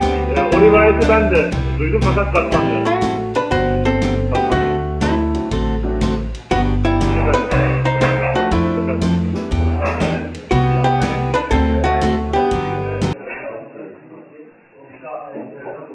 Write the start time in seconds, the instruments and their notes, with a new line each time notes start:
Already playing: upright bass D2, hollow-body jazz guitar B3 G4
0.01 steel-string acoustic guitar D3 G3 C4 D4 G4, upright piano G3 A3 C4 D4 G4, kick, snare, hi-hat pedal, ride
0.24 hollow-body jazz guitar F#4
0.36 hollow-body jazz guitar G3 F4
0.52 upright bass D2, steel-string acoustic guitar D3 F3 B3 D4 G4, hollow-body jazz guitar G3 E4, kick, ride
1.01 steel-string acoustic guitar D3 F3 B3 D4 G4, hollow-body jazz guitar F3 D4, kick, snare, hi-hat pedal, ride
1.35 snare, ride
1.51 upright bass C2, steel-string acoustic guitar C3 G3 B3 E4 G4, kick, ride
2.01 steel-string acoustic guitar C3 G3 B3 E4 G4, kick, snare, hi-hat pedal, ride
2.35 upright piano E3 G3 A3 C4 E4, ride
2.51 upright bass A1, steel-string acoustic guitar E3 G3 C4 E4 A4, hollow-body jazz guitar G3 E4, kick, ride
2.85 hollow-body jazz guitar A3 F#4
3.01 steel-string acoustic guitar E3 G3 C4 E4 A4, kick, snare, hi-hat pedal, ride
3.35 hollow-body jazz guitar D4 B4, ride
3.51 upright bass G1, steel-string acoustic guitar D3 F#3 B3 D4 G4, hollow-body jazz guitar F#4 C5, kick, ride
3.85 hollow-body jazz guitar C4 A4
4.01 steel-string acoustic guitar D3 F#3 B3 D4 G4, kick, snare, hi-hat pedal, ride
4.34 upright piano F#3 A3 C4 D4 F#4, hollow-body jazz guitar B3 G4, ride
4.51 upright bass D2, steel-string acoustic guitar D3 A3 C4 F#4 A4, hollow-body jazz guitar A3 F#4, kick, ride
5.01 steel-string acoustic guitar D3 A3 C4 F#4 A4, hollow-body jazz guitar A3 E4, kick, snare, hi-hat pedal, ride
5.33 upright piano F#3 A3 C4 D4 F#4, ride
5.51 upright bass A1, steel-string acoustic guitar D3 A3 C4 F#4 A4, kick, ride
5.83 upright piano F#3 A3 C4 D4 F#4
6.01 steel-string acoustic guitar D3 A3 C4 F#4 A4, kick, snare, hi-hat pedal, ride
6.34 ride
6.51 upright bass G1, steel-string acoustic guitar D3 F#3 B3 D4 G4, hollow-body jazz guitar B3 F#4, kick, ride
6.85 hollow-body jazz guitar G3 E4
7.01 steel-string acoustic guitar D3 F#3 B3 D4 G4, kick, snare, hi-hat pedal, ride
7.34 hollow-body jazz guitar D#4 B4, ride
7.51 upright bass C2, steel-string acoustic guitar C3 G3 C4 D#4 G4, kick, ride
7.85 hollow-body jazz guitar D#4 C5
8.01 steel-string acoustic guitar C3 G3 C4 D#4 G4, hollow-body jazz guitar D#4 C5, kick, snare, hi-hat pedal, ride
8.34 upright piano F3 A3 C4 D4 F4, hollow-body jazz guitar A3 F#4
8.51 upright bass F2, steel-string acoustic guitar F3 C4 D4 A4, hollow-body jazz guitar A3 E4, kick, ride
9.01 steel-string acoustic guitar F3 C4 D4 A4, kick, snare, hi-hat pedal, ride
9.33 upright piano E3 G3 B3 D4 E4, snare
9.51 upright bass E2, steel-string acoustic guitar E3 B3 D4 G4, kick, ride
9.84 snare
10.00 steel-string acoustic guitar E3 B3 D4 G4, kick, snare, hi-hat pedal, ride
10.34 ride
10.51 upright bass C2, steel-string acoustic guitar C3 G3 B3 E4 G4, hollow-body jazz guitar B3 F#4, kick, ride
10.84 hollow-body jazz guitar B3 G4
11.01 steel-string acoustic guitar C3 G3 B3 E4 G4, kick, snare, hi-hat pedal, ride
11.34 hollow-body jazz guitar D4 B4, ride
11.51 upright bass D2, steel-string acoustic guitar D3 A3 C4 F#4 A4, hollow-body jazz guitar C4 A4, kick, ride
11.84 hollow-body jazz guitar A3 F#4
12.01 steel-string acoustic guitar D3 A3 C4 F#4 A4, kick, snare, hi-hat pedal, ride
12.33 upright piano G3 B3 D4 F#4 G4, hollow-body jazz guitar B3 G4
12.51 upright bass G1, steel-string acoustic guitar D3 F#3 B3 D4 G4, kick, ride
13.01 steel-string acoustic guitar D3 F#3 B3 D4 G4, kick, snare, hi-hat pedal, ride